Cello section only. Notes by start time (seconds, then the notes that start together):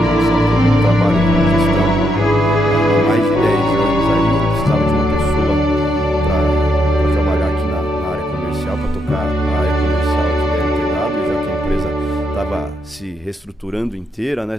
0.02 E4
0.56 C4
0.83 D4
1.10 E4
2.19 G#4
3.06 E4
3.37 F#4
3.67 D4
4.00 E4
4.66 D4
9.08 D4